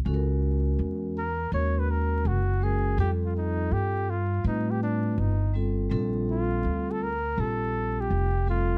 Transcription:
0.05 C#2 G#3 C#4 F#4 A4
0.14 A#4
0.79 E2
1.18 A#4
1.51 D#2 G#3 C#4 F#4 A#4 C#5
1.79 B4
1.91 A#4
2.25 F#1 F#4
2.61 G#3 C#4 F#4 G#4 A#4
2.97 F2 G3 C4 F4 G4 A4
3.25 F4
3.37 D#4
3.71 G2 G4
4.10 F4
4.43 A2 G3 C4 D#4 F4 B4
4.71 G4
4.83 D4
5.18 G1 D#4
5.53 G3 C4 F4 A4
5.90 A#1 G3 C4 F4 A4
6.30 F4
6.64 D2
6.91 A4
7.03 A#4
7.36 A#1 G3 C4 F4 G4
7.40 A4
8.00 G4
8.10 F1
8.46 G3 C4 F4 A4
8.50 F4

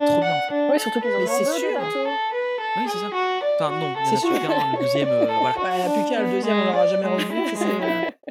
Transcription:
Already playing: D4
0.24 F#5
0.51 D4
0.76 A4
1.03 B4
1.29 C#5
1.54 B4
1.81 G#4
2.08 A4
2.34 B4
2.60 A4
2.87 G#4
3.14 F#4
3.43 D5
3.70 F#4
3.97 A4
4.25 F#4
4.51 A4
4.78 C#5
5.05 D5
5.31 A4
5.58 F#4
5.86 D4
6.17 B3
6.45 G#3
6.76 D5
7.05 G#3
7.33 E4
7.57 G#3
7.82 E4

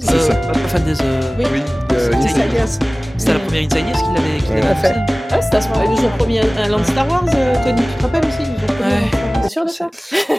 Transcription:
0.08 G1 F4 G4 B4 F5, kick, snare, closed hi-hat
0.31 F4 G4 B4 F5, kick, closed hi-hat
0.42 A1, closed hi-hat
0.53 G1, snare, closed hi-hat
0.76 E1, kick, closed hi-hat
0.99 F1 E5, kick, snare, closed hi-hat
1.11 closed hi-hat
1.21 closed hi-hat
1.33 G1
1.44 D5, snare, closed hi-hat
1.67 F1, closed hi-hat
1.78 B1
1.89 C2 E4 G4 C5 E5, kick, snare, closed hi-hat
2.12 E4 G4 A4 G5, kick, closed hi-hat
2.23 D2
2.34 C2, snare, closed hi-hat
2.58 G1, kick, closed hi-hat
2.81 A1, kick, snare, closed hi-hat
2.93 closed hi-hat
3.03 closed hi-hat
3.14 A#1
3.26 snare, closed hi-hat
3.48 A1, closed hi-hat
3.59 G1
3.71 F1 E4 F4 A4 F5, kick, snare, closed hi-hat
3.93 E4 F4 A4 A5, kick, closed hi-hat
4.05 G1, closed hi-hat
4.16 F1, snare, closed hi-hat
4.39 E1, kick, closed hi-hat
4.62 F1 G5, kick, snare, closed hi-hat
4.85 F5, closed hi-hat
4.95 G1
5.08 snare, closed hi-hat
5.29 F1 E5, closed hi-hat
5.41 A1
5.51 A#1 A#3 D4 A4 G5, kick, snare, closed hi-hat
5.74 A#3 D4 A4 A5, kick, closed hi-hat
5.85 C2, closed hi-hat
5.96 A#1, snare, closed hi-hat
6.19 G1, kick, closed hi-hat
6.42 A1, kick, snare, closed hi-hat
6.54 closed hi-hat
6.64 closed hi-hat
6.76 A#1, snare
6.87 A1, snare, closed hi-hat
7.10 closed hi-hat
7.21 A#1
7.27 E5
7.32 A#3 F4 G4 F5, kick, snare, closed hi-hat
7.48 G5
7.54 A#3 F4 G#4 F5, kick, closed hi-hat
7.61 A4
7.65 A1, closed hi-hat
7.77 G1, snare, closed hi-hat
8.00 E1, kick, closed hi-hat
8.16 D#5
8.23 F1 E5, kick, snare, closed hi-hat
8.34 closed hi-hat
8.44 closed hi-hat
8.56 G1, snare
8.68 D5, snare, closed hi-hat
8.90 F1, closed hi-hat
9.01 A#1
9.12 C2 C4 E4 A#4 E5, kick, snare, closed hi-hat
9.34 C4 E4 A4 G5, kick, closed hi-hat
9.41 A#4

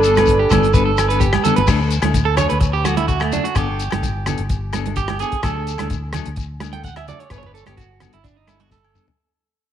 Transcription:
Already playing: G1 D4 A4
0.03 G3 B3 A4, closed hi-hat, shekere
0.08 D4 A4
0.15 A4 B4, cross-stick, closed hi-hat, high conga, low agogo, shekere
0.21 B3
0.26 kick, closed hi-hat, shekere
0.39 G4
0.50 G1 G3 B3 D4 A4, kick, cross-stick, closed hi-hat, high conga, low conga, low agogo, shekere
0.63 closed hi-hat, shekere
0.74 G3 B3 D4 A4 B4, kick, closed hi-hat, shekere
0.85 A4
0.98 cross-stick, closed hi-hat, low agogo, shekere
1.09 D4 A4 B4, closed hi-hat, shekere
1.14 B3
1.20 G4, kick, closed hi-hat, shekere
1.33 cross-stick, high conga, low agogo, shekere
1.44 G3 B3 D4 A4, closed hi-hat, low conga, shekere
1.48 A4
1.56 G1 B4, closed hi-hat, high conga
1.67 D2 A3 D4 A4, muted clean electric guitar stroke, kick, cross-stick, crash, low agogo, shekere
1.81 A3 D4 A4
1.90 closed hi-hat, shekere
2.02 D2 D4 A4, cross-stick, closed hi-hat, high conga, low agogo
2.06 A3
2.14 kick, closed hi-hat, shekere
2.25 A4
2.37 F#3 A3 D4 A4 C#5, cross-stick, closed hi-hat, low conga, low agogo, shekere
2.49 D2 B4, closed hi-hat
2.61 muted clean electric guitar stroke, kick, closed hi-hat, shekere
2.73 G4
2.85 F#3 A3 F#4 A4, muted clean electric guitar stroke, cross-stick, closed hi-hat, high conga, low agogo, shekere
2.97 A3 D4 E4 A4, closed hi-hat, high conga
3.08 F#4, kick, closed hi-hat, shekere
3.20 A3, cross-stick, low agogo
3.32 F#3 A3 D4, closed hi-hat, low conga, shekere
3.44 F#4, closed hi-hat
3.55 G1 B3 D4 G4 A4, kick, cross-stick, closed hi-hat, low agogo, shekere
3.69 D4 A4
3.79 closed hi-hat, shekere
3.91 G1 D4 A4, cross-stick, closed hi-hat, high conga, low agogo
4.03 kick, closed hi-hat, shekere
4.26 B3 D4 A4, cross-stick, closed hi-hat, low conga, low agogo, shekere
4.38 G1, closed hi-hat
4.49 kick, closed hi-hat, shekere
4.73 B3 D4 A4, cross-stick, closed hi-hat, high conga, low agogo, shekere
4.86 D4 A4, closed hi-hat, high conga
4.96 G4, kick, closed hi-hat, shekere
5.08 cross-stick, high conga, low agogo
5.19 B3 D4 G#4 A4, closed hi-hat, shekere
5.32 kick, closed hi-hat
5.43 D2 F#3 D4 A4, muted clean electric guitar stroke, kick, cross-stick, closed hi-hat, low agogo, shekere
5.56 A3 D4 A4
5.67 closed hi-hat, shekere
5.78 D2 A3 D4 A4, cross-stick, closed hi-hat, high conga, low agogo
5.90 kick, closed hi-hat, shekere
6.13 F#3 A3 D4 A4, cross-stick, closed hi-hat, low conga, low agogo, shekere
6.26 D2, closed hi-hat
6.36 kick, closed hi-hat, shekere
6.60 A3 D4, cross-stick, closed hi-hat, high conga, low agogo, shekere
6.73 A3 D4 A4 G5, closed hi-hat, high conga
6.84 F#5, kick, closed hi-hat, shekere
6.96 E5, cross-stick, high conga, low agogo
7.08 F#3 A3 D4 A4 D5, closed hi-hat, low conga, shekere
7.20 C#5, closed hi-hat
7.30 G1 G3 B3 D4 A4 B4, kick, cross-stick, closed hi-hat, low agogo, shekere
7.38 C#5
7.43 B3 D4 B4, muted clean electric guitar stroke, low conga
7.54 A4, closed hi-hat, shekere
7.66 G1 B3 D4 G4 A4, cross-stick, closed hi-hat, high conga, low agogo
7.77 F#4, kick, closed hi-hat, shekere
8.00 G3 B3 D4 A4, cross-stick, closed hi-hat, low conga, low agogo, shekere
8.13 G1 E4, closed hi-hat
8.24 D4, kick, closed hi-hat, shekere
8.37 D#4
8.47 G3 D4 E4 A4, muted clean electric guitar stroke, cross-stick, closed hi-hat, high conga, low agogo, shekere
8.60 B3 D4 F#4 A4, closed hi-hat, high conga
8.71 A4, kick, snare, shekere
8.85 low agogo
8.94 G3 B3 D4 A4, mid tom, shekere
9.08 floor tom

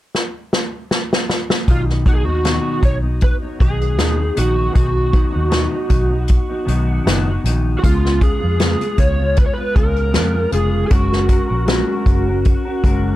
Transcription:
0.15 snare
0.53 snare
0.91 snare
1.13 snare
1.30 snare
1.50 snare
1.67 B1 B2 D#3 F#3 B3 D#4 F4, kick, closed hi-hat
1.89 snare
2.05 D#3 F#3 B3 D#4 F#4, kick, closed hi-hat
2.15 G#4
2.25 D#2 F#3 B3 D#4 F#4
2.43 B2 D#3 F#3 B3 D#4, snare, closed hi-hat
2.81 B1 D#3 F#3 B3 D#4 C#5, kick, closed hi-hat
3.03 F#3 B3 D#4
3.21 B4, kick, closed hi-hat
3.42 F#3 B3 D#4
3.59 B1 D#3 F#3 B3 D#4 G#4, kick, closed hi-hat
3.81 closed hi-hat
3.98 D#2 B2 D#3 F#3 B3 D#4, snare, closed hi-hat
4.19 F#3 B3 D#4
4.35 A#1 D#3 F#3 B3 D#4 F#4, closed hi-hat
4.72 B1 B2 D#3 F#3 B3 D#4 F#4, kick, closed hi-hat
5.13 D#3 F#3 B3 D#4, kick, closed hi-hat
5.32 D#2 F#3 B3 D#4
5.49 B2 D#3 F#3 B3 D#4, snare, closed hi-hat
5.72 F#3 B3 D#4
5.88 B1 D#3 F#3 B3 D#4, kick, closed hi-hat
6.10 F#3 B3 D#4
6.28 kick, closed hi-hat
6.50 F#3 B3 D#4
6.65 B1 D#3 F#3 B3 D#4, closed hi-hat
7.05 F#1 B2 D#3 F#3 B3 D#4, snare, closed hi-hat
7.26 F#3 B3 D#4
7.44 A#1 D#3 F#3 B3 D#4, closed hi-hat
7.79 C#3 G#3 B3 F#4
7.84 C#2 F4, kick, closed hi-hat
8.05 snare
8.21 C#3 G#3 B3 F4 G#4, kick, closed hi-hat
8.41 F2 G#3 B3 F4
8.59 C#3 G#3 B3 F4, snare, closed hi-hat
8.81 G#3 B3 F4, closed hi-hat
8.97 C#2 C#3 G#3 B3 F4 C#5, kick, closed hi-hat
9.19 G#3 B3 F4
9.37 B4, kick, closed hi-hat
9.46 C#5
9.53 B4
9.58 G#3 B3 F4
9.76 C#2 C#3 G#3 B3 F4 A#4, kick, closed hi-hat
9.96 closed hi-hat
10.13 F2 C#3 G#3 B3 F4, snare, closed hi-hat
10.35 G#3 B3 F4
10.52 F1 C#3 G#3 B3 F4 G#4, closed hi-hat
10.87 F#1 F#3 G#3 C#4 F#4 G#4, kick, closed hi-hat
10.91 A#4
11.12 snare
11.28 G#3 C#4 F#4 A#4, kick, closed hi-hat
11.49 A#1 C#4 F#4 A#4
11.66 F#3 G#3 C#4 F#4 A#4, snare, closed hi-hat
12.06 F#1 G#3 C#4 F#4 A#4, kick, closed hi-hat
12.28 C#4 F#4 A#4
12.45 kick, closed hi-hat
12.65 C#4 F#4 A#4
12.83 F#1 G#3 C#4 F#4 A#4, kick, closed hi-hat

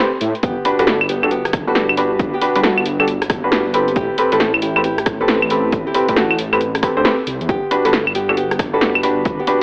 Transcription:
0.21 A2, open hi-hat
0.35 closed hi-hat
0.43 G1 B3 G4, kick, closed hi-hat
0.65 D4 F#4 G4 B4, open hi-hat
0.79 G1 D4 F#4 G4 A4 B4, closed hi-hat
0.87 snare, closed hi-hat
1.01 claves
1.09 G1 B3 G4, open hi-hat
1.23 D4 F#4 G4 A4, cross-stick, claves
1.31 B3 G4, closed hi-hat
1.45 cross-stick, closed hi-hat
1.53 G1, kick, cross-stick, open hi-hat
1.67 D4 F#4 G4 A4 B4
1.75 snare, closed hi-hat
1.89 G1, claves
1.97 D4 F#4 G4 B4, open hi-hat
2.19 G1, kick, closed hi-hat
2.33 B3 G4
2.41 D4 F#4 G4 B4, open hi-hat
2.56 G1 D4 F#4 G4 B4, closed hi-hat
2.64 F#4 A4, snare, closed hi-hat
2.78 claves
2.86 G1, open hi-hat
3.00 D4 F#4 G4 A4, cross-stick, claves
3.08 closed hi-hat
3.22 cross-stick, closed hi-hat
3.30 G1, kick, cross-stick, open hi-hat
3.44 D4 F#4 G4 B4
3.52 snare, closed hi-hat
3.66 G1
3.74 C4 G4 A4 B4, open hi-hat
3.88 closed hi-hat
3.96 A1 E4 G4, kick, closed hi-hat
4.18 C4 G4 A4 B4, open hi-hat
4.32 A1 C4 G4 A4 B4, closed hi-hat
4.40 snare, closed hi-hat
4.54 claves
4.62 A1 E4 G4, open hi-hat
4.76 C4 G4 A4 B4, cross-stick, claves
4.84 E4 G4, closed hi-hat
4.98 cross-stick, closed hi-hat
5.06 A1, kick, cross-stick, open hi-hat
5.20 C4 G4 A4 B4
5.28 snare, closed hi-hat
5.42 A1, claves
5.50 C4 G4 A4 B4, open hi-hat
5.72 A1, kick, closed hi-hat
5.87 E4 G4
5.94 C4 G4 A4 B4, open hi-hat
6.09 A1 C4 G4 A4 B4, kick, closed hi-hat
6.17 A3 F#4, snare, closed hi-hat
6.31 claves
6.39 A1, open hi-hat
6.53 C4 G4 A4 B4, cross-stick, closed hi-hat, claves
6.61 closed hi-hat
6.75 cross-stick, closed hi-hat
6.83 C4 G4 A4 B4, kick, cross-stick, open hi-hat
6.97 D2 C4 G4 A4 C5
7.05 C4 G4 A4 B4, snare, closed hi-hat
7.27 C2, open hi-hat
7.41 E2, closed hi-hat
7.49 G1 B3 G4, kick, closed hi-hat
7.71 D4 F#4 G4 B4, open hi-hat
7.85 G1 D4 F#4 G4 A4 B4, closed hi-hat
7.93 snare, closed hi-hat
8.07 claves
8.15 G1 B3 G4, open hi-hat
8.29 D4 F#4 G4 A4, cross-stick, claves
8.37 B3 G4, closed hi-hat
8.51 cross-stick, closed hi-hat
8.59 G1, kick, cross-stick, open hi-hat
8.73 D4 F#4 G4 A4 B4
8.81 snare, closed hi-hat
8.95 G1, claves
9.03 D4 F#4 G4 B4, open hi-hat
9.25 G1, kick, closed hi-hat
9.39 B3 G4
9.47 D4 F#4 G4 B4, open hi-hat

